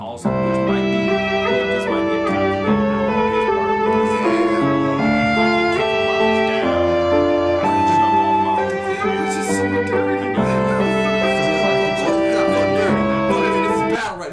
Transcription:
0.25 C2 E4 C5
0.67 G3 E5
1.08 G4
1.48 G3 B4
1.87 E4 A4 D5
2.28 G2 G4
2.67 C#2 A4 C#5
3.07 A3 B4
3.47 G4 A4
3.86 A3 B4
4.23 E4 F4 C#5
4.60 C#3 E4
4.98 D2 D4 F5
5.36 A3 F4
5.77 G4 A4 E5
6.20 A3
6.63 F2 F4 D5
7.12 D4 A4
7.62 G2 E4 A5
8.12 G3
8.57 G4 C5 G5
9.03 G3 A4
9.49 G2 B4
9.94 D4 G4 B4
10.37 C2 A4 C5
10.79 G3 E5
11.21 G4 C5
11.63 G3
12.06 E4 G4 D5
12.47 G2
12.88 C#2 E4 C#5
13.29 G3 B4
13.69 A4

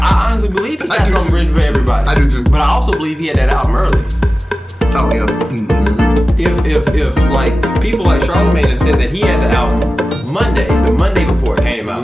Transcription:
Already playing: A#1
0.11 kick, shaker
0.28 shaker
0.40 shaker
0.57 cross-stick, shaker
0.70 shaker
0.86 shaker
0.99 A1, shaker
1.16 cross-stick, shaker
1.28 A#1, shaker
1.45 shaker
1.58 kick, shaker
1.75 A1, cross-stick, shaker
1.87 G1, shaker
2.04 shaker
2.16 A1, kick, cross-stick, shaker
2.34 shaker
2.46 A#1, kick, shaker
2.63 shaker
2.75 shaker
2.92 cross-stick, shaker
3.05 shaker
3.22 shaker
3.34 G1, kick, shaker
3.51 cross-stick, shaker
3.63 G1, shaker
3.81 shaker
3.93 kick, cross-stick, shaker
4.10 A#1, shaker
4.22 kick, cross-stick, shaker
4.40 shaker
4.51 cross-stick, shaker
4.69 shaker
4.81 A#1 F3 A#3 D4 A4 A#4, kick, low conga, shaker
4.99 shaker
5.11 D5, shaker
5.27 F3 A#3 D4 A4 C5, cross-stick, low bongo, shaker
5.40 A#4, high bongo, shaker
5.57 shaker
5.69 C2 F3 A#3 D4 A4 A#4, low conga, shaker
5.86 cross-stick, shaker
5.99 A#1 F3 A#3 D4 A4, shaker
6.16 A4, low bongo, shaker
6.28 kick, low bongo, shaker
6.45 A1 F3 A#3 D4 A4 C5, cross-stick, high bongo, shaker
6.58 A#1, high bongo, shaker
6.75 A#4, shaker
6.87 C2 D5, kick, cross-stick, low conga, shaker
7.05 shaker
7.16 A#1 F3 C4 D#4 A#4, kick, low conga, shaker
7.34 C5, shaker
7.46 A#4, shaker
7.63 F3 C4 D#4 A#4, cross-stick, low bongo, shaker
7.75 kick, high bongo, shaker
7.92 A#4, shaker
8.04 A#1 F3 C4 D#4 A#4, kick, low conga, shaker
8.22 C5, cross-stick, shaker
8.34 C2 F3 C4 D#4 A#4, shaker
8.51 low bongo, shaker
8.63 C5, kick, cross-stick, low bongo, shaker
8.80 C2 F3 C4 D#4 A#4, high bongo, shaker
8.93 kick, cross-stick, high bongo, shaker
9.10 shaker
9.22 A#1 F3 A#3 D4 A4 D5, low conga, shaker
9.40 shaker
9.52 F3 A#3 D4 A4 A#4, kick, low conga, shaker
9.69 shaker
9.81 D5, shaker
9.98 F3 A#3 D4 A4 C5, cross-stick, low bongo, shaker
10.11 A#4, high bongo, shaker
10.28 shaker
10.40 A#1 F3 A#3 D4 A4 A#4, low conga, shaker
10.57 cross-stick, shaker
10.69 C2 F3 A#3 D4 A4, shaker
10.87 A4, low bongo, shaker
10.99 kick, low bongo, shaker
11.16 A#1 F3 A#3 D4 A4 C5, cross-stick, high bongo, shaker
11.28 A1, high bongo, shaker
11.46 A#4, shaker
11.57 A#1 F3 A#3 D4 A4 D5, kick, cross-stick, low conga, shaker

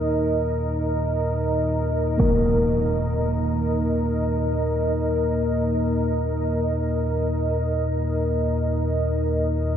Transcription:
Already playing: D#2 A#2 D#4 A#4 D#5
2.18 A#3 A#4, impact

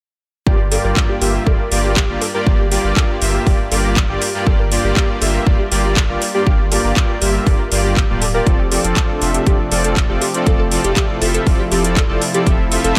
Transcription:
0.47 G1 G2 A#3 F4 G4 D5, kick
0.72 G2 A#3 F4 G4 A4 D5, open hi-hat
0.84 G1 G2 A#3 F4 G4 A#4 D5
0.97 G2 A#3 F4 G4 D5, kick, clap
1.09 G4
1.22 G1 G2 A#3 F4 G4 E5, open hi-hat
1.47 F1 G2 A#3 F4 G4 A4 D5, kick
1.59 A#4
1.72 G1 G2 A#3 F4 G4 D5, open hi-hat
1.84 G2 A#3 F4 G4 D5
1.97 G4, kick, clap
2.09 G1 G2 A#3 F4 G4 D5
2.22 A4, open hi-hat
2.34 G2 A#3 F4 G4 A#4 D5
2.47 G1 G2 A#3 F4 G4 D5, kick
2.60 G4
2.72 G2 A#3 F4 G4 D5, open hi-hat
2.84 G1 G2 A#3 F4 G4 D5
2.97 G2 A#3 F4 G4 A4 D5, kick, clap
3.09 A#4
3.22 G1 G2 A#3 F4 G4 E5, open hi-hat
3.34 G4
3.47 F1 G2 A#3 F4 G4 D5, kick, open hi-hat
3.72 G1 G2 A#3 F4 G4 A4 D5, open hi-hat
3.84 G2 A#3 F4 G4 A#4 D5
3.97 kick, clap
4.09 G1 G2 A#3 F4 G4 D5
4.22 G4, open hi-hat
4.34 G2 A#3 F4 G4 D5
4.47 G1 G2 A#3 F4 G4 A4 D5, kick
4.59 A#4
4.72 G2 A#3 F4 G4 D5, open hi-hat
4.84 G1 G2 A#3 F4 G4 D5
4.97 G2 A#3 F4 G4 D5, kick, clap
5.22 G1 G2 A#3 F4 G4 A4 E5, open hi-hat
5.34 A#4
5.47 F1 G2 A#3 F4 G4 D5, kick
5.59 G4
5.72 G1 G2 A#3 F4 G4 D5, open hi-hat
5.84 G2 A#3 F4 G4 D5
5.97 A4, kick, clap
6.09 G1 G2 A#3 F4 G4 A#4 D5
6.22 open hi-hat
6.34 G2 A#3 F4 G4 D5
6.47 G1 G2 A#3 F4 G4 D5, kick
6.72 G2 A#3 F4 G4 A4 D5, open hi-hat
6.84 G1 G2 A#3 F4 G4 A#4 D5
6.97 G2 A#3 F4 G4 D5, kick, clap
7.09 G4
7.22 G1 G2 A#3 F4 G4 E5, open hi-hat
7.47 F1 G2 A#3 F4 G4 A4 D5, kick, open hi-hat
7.59 A#4
7.72 G1 G2 A#3 F4 G4 D5, open hi-hat
7.84 G2 A#3 F4 G4 D5
7.97 G4, kick, clap
8.09 D1 G2 A#3 F4 G4 D5
8.22 A4, open hi-hat
8.34 A#3 F4 G4 A#4 D5
8.46 F1 C3 F3 A3 C4 D4 F4 A4 D5, kick, closed hi-hat
8.60 G4
8.72 F3 C4 F4 G4 A4 D5, open hi-hat
8.84 F1 F3 C4 F4 A4 D5, closed hi-hat
8.97 F3 C4 F4 A4 D5, kick, clap, closed hi-hat
9.10 A4
9.22 F1 F3 C4 F4 A4 E5, open hi-hat
9.34 G4, closed hi-hat
9.47 F1 F3 C4 F4 G4 A4 D5, kick, closed hi-hat
9.72 F1 F3 C4 F4 A4 D5, open hi-hat
9.84 F3 C4 F4 A4 D5, closed hi-hat
9.97 kick, clap, closed hi-hat
10.09 F1 F3 C4 F4 G4 A4 D5
10.22 G4, open hi-hat
10.34 F3 C4 F4 A4 D5, closed hi-hat
10.47 F1 F3 C4 E4 F4 A4 D5, kick, closed hi-hat
10.60 A4
10.72 F3 C4 F4 A4 D5, open hi-hat
10.84 F1 F3 C4 F4 G4 A4 D5, closed hi-hat
10.97 F3 C4 F4 G4 A4 D5, kick, clap, closed hi-hat
11.22 F1 F3 C4 F4 A4 E5, open hi-hat
11.34 A4, closed hi-hat
11.47 F1 F3 C4 F4 A4 D5, kick, open hi-hat
11.59 G4
11.72 F1 F3 C4 F4 G4 A4 D5, open hi-hat
11.84 F3 C4 F4 A4 D5, closed hi-hat
11.97 A4, kick, clap, closed hi-hat
12.09 F1 F3 C4 F4 A4 D5
12.22 open hi-hat
12.34 F3 C4 F4 G4 A4 D5, closed hi-hat
12.47 F1 C3 F3 A3 C4 F4 G4 A4 E5, kick, closed hi-hat
12.72 F3 C4 F4 A4 E5, open hi-hat
12.84 F1 F3 C4 F4 A4 E5, closed hi-hat

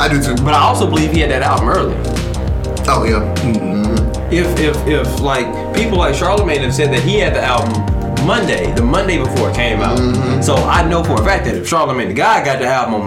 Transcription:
Already playing: G1 G4 D5 F5 A#5
0.24 A#3 D4 F4 G4, closed hi-hat
0.37 G2, kick, closed hi-hat
0.54 closed hi-hat
0.67 G2 A#3 D4 F4 G4
0.97 D2, snare, closed hi-hat
1.14 A#3 D4 F4 G4, kick, closed hi-hat
1.44 G2, closed hi-hat
1.46 closed hi-hat
1.51 closed hi-hat
1.53 closed hi-hat
1.55 closed hi-hat
1.57 C2 A#3 C4 D#4 G4 C5 D#5, kick, closed hi-hat
1.75 closed hi-hat
1.88 A#1
2.04 A#3 C4 D#4 G4, closed hi-hat
2.08 closed hi-hat
2.11 closed hi-hat
2.14 snare, closed hi-hat
2.17 closed hi-hat
2.34 C2, closed hi-hat
2.48 kick
2.64 A#3 C4 D#4 G4, closed hi-hat
2.77 C2, closed hi-hat
2.94 closed hi-hat
3.07 F2 A#3 C4 D#4 G4, kick
3.37 snare, closed hi-hat
3.54 A#3 C4 D#4 G4, closed hi-hat
3.84 C2, closed hi-hat
3.97 A#3 C4 D#4 G4, kick, closed hi-hat
4.14 C2, closed hi-hat
4.44 C2 A#3 C4 D#4 G4, closed hi-hat
4.57 snare, closed hi-hat
4.74 C2, closed hi-hat
5.05 A#3 C4 D#4 G4, closed hi-hat
5.17 kick, closed hi-hat
5.35 closed hi-hat
5.47 A#3 C4 D#4 G4
5.77 C2, snare, closed hi-hat
5.95 A#3 C4 D#4 G4, kick
6.19 B1
6.25 closed hi-hat
6.37 G1 A#3 D4 F4 G4 D5 F5, kick, closed hi-hat
6.55 closed hi-hat
6.68 F1
6.85 A#3 D4 F4 G4, cross-stick, closed hi-hat
6.97 snare, closed hi-hat
7.15 G1
7.28 kick
7.45 A#3 D4 F4 G4, cross-stick, closed hi-hat
7.48 closed hi-hat
7.51 closed hi-hat
7.54 closed hi-hat
7.58 G2, closed hi-hat
7.62 closed hi-hat
7.66 closed hi-hat
7.70 closed hi-hat
7.74 closed hi-hat
7.87 C2 A#3 D4 F4 G4, kick, cross-stick
8.17 snare, closed hi-hat
8.35 A#3 D4 F4 G4, snare, closed hi-hat
8.37 snare, closed hi-hat
8.41 snare
8.43 snare, closed hi-hat
8.45 snare, closed hi-hat
8.53 closed hi-hat
8.57 closed hi-hat
8.64 G1, closed hi-hat
8.77 A#3 D4 F4 G4 G5, kick, closed hi-hat
8.94 G1, closed hi-hat
9.25 G2 A#3 D4 F4 G4, cross-stick, closed hi-hat
9.37 snare, closed hi-hat
9.54 G1, closed hi-hat
9.84 A#3 D4 F4 G4, cross-stick, closed hi-hat
9.97 G2, kick, closed hi-hat
10.14 closed hi-hat
10.27 G2 A#3 D4 F4 G4
10.57 D2, snare
10.75 A#3 D4 F4 G4, kick, closed hi-hat
11.04 G2, closed hi-hat
11.17 C2 A#3 C4 D#4 G4 C5 D#5 A#5, kick, closed hi-hat
11.47 A#1

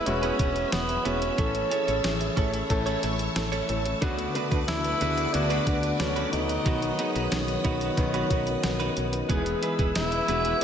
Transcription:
Already playing: G#3 B3 E4 B4 C#5 E5 G#5 E6
0.06 E1 G#3 B3 C#4 E4 F#4, muted clean electric guitar stroke, closed hi-hat
0.22 B3 E4 G#4 B4, closed hi-hat
0.39 E1 G#3 B3 E4 G#4 B4, kick, closed hi-hat
0.56 muted clean electric guitar stroke, closed hi-hat
0.72 E1 G#3 B3 E4 B4, snare, closed hi-hat
0.89 muted clean electric guitar stroke, closed hi-hat
1.05 E1 G#3 B3 C#4 E4 F#4 G#4 B4, closed hi-hat
1.21 muted clean electric guitar stroke, closed hi-hat
1.38 A1 E3 A3 C#4 E4 A4 C#5 A5, kick, closed hi-hat
1.55 closed hi-hat
1.71 E3 A3 C#4 E4 G#4 A4 C#5, closed hi-hat
1.87 A1 C#4 E4 A4 C#5, closed hi-hat
2.03 A1 E3 A3 C#4 G#4, muted clean electric guitar stroke, snare, closed hi-hat
2.20 muted clean electric guitar stroke, closed hi-hat
2.36 A1 E3 A3 C#4 E4 A4 C#5, kick, closed hi-hat
2.53 C#4 E4 A4 C#5, closed hi-hat
2.70 A1 E3 A3 C#4 A4, muted clean electric guitar stroke, kick, closed hi-hat
2.86 C#4 E4 A4 C#5, closed hi-hat
3.02 A1 E3 A3 C#4 E4 A4 C#5, closed hi-hat
3.19 muted clean electric guitar stroke, closed hi-hat
3.36 A1 E3 A3 C#4 A4, muted clean electric guitar stroke, snare, closed hi-hat
3.52 C#4 E4 A4 C#5, closed hi-hat
3.69 A1 E3 A3 C#4 A4, muted clean electric guitar stroke, closed hi-hat
3.85 muted clean electric guitar stroke, closed hi-hat
4.01 D2 D3 A3 B3 D4 F#4 B4 F#5 D6, kick, closed hi-hat
4.19 closed hi-hat
4.34 D3 A3 B3 D4 F#4 B4, closed hi-hat
4.51 D2 A3 D4 F#4 B4, kick, closed hi-hat
4.67 D2 D3 A3 B3 D4 E4, muted clean electric guitar stroke, snare, closed hi-hat
4.84 muted clean electric guitar stroke, closed hi-hat
5.00 D2 D3 A3 B3 D4 F#4 G#4 B4, closed hi-hat
5.17 A3 D4 F#4 B4, closed hi-hat
5.33 D2 D3 A3 B3 D4 F#4, muted clean electric guitar stroke, closed hi-hat
5.50 A3 D4 F#4 B4, closed hi-hat
5.66 D2 D3 A3 B3 D4 F#4 B4, kick, closed hi-hat
5.83 muted clean electric guitar stroke, closed hi-hat
5.99 D2 D3 A3 B3 C#4 F#4, muted clean electric guitar stroke, snare, closed hi-hat
6.16 A3 D4 F#4 B4, closed hi-hat
6.32 D2 D3 A3 B3 D#4 F#4, muted clean electric guitar stroke, closed hi-hat
6.49 muted clean electric guitar stroke, closed hi-hat
6.65 B1 D#3 F#3 B3 D#4 F#4 B4 D#5 D#6, kick, closed hi-hat
6.82 closed hi-hat
6.98 D#3 F#3 B3 D#4 F#4 G#4 B4, closed hi-hat
7.15 B1 B3 D#4 F#4 B4, closed hi-hat
7.31 B1 D#3 F#3 B3 C#4, snare, closed hi-hat
7.48 muted clean electric guitar stroke, closed hi-hat
7.64 B1 D#3 F#3 B3 D#4 F#4 B4, kick, closed hi-hat
7.81 B3 D#4 F#4 B4, closed hi-hat
7.97 B1 D#3 F#3 B3 C#4, muted clean electric guitar stroke, kick, closed hi-hat
8.14 B3 D#4 F#4 B4, closed hi-hat
8.30 B1 D#3 F#3 B3 D#4 F#4 B4, kick, closed hi-hat
8.47 muted clean electric guitar stroke, closed hi-hat
8.63 B1 A4 F#5, muted clean electric guitar stroke, snare, closed hi-hat
8.80 B3 D#4 F#4 B4 D#5, closed hi-hat
8.96 B1 C#5, muted clean electric guitar stroke, closed hi-hat
9.13 D#4 B4, muted clean electric guitar stroke, closed hi-hat
9.29 E1 E3 G#3 B3 E4 G#4 B4 E5 G#5 E6, kick, closed hi-hat
9.46 closed hi-hat
9.62 E3 G#3 B3 E4 G#4 B4, closed hi-hat
9.79 E1 B3 E4 G#4 B4, kick, closed hi-hat
9.95 E1 E3 G#3 B3 E4 G#4, muted clean electric guitar stroke, snare, closed hi-hat
10.12 muted clean electric guitar stroke, closed hi-hat
10.28 E1 E3 G#3 B3 E4 F#4 G#4 B4, closed hi-hat
10.44 B3 E4 G#4 B4, closed hi-hat

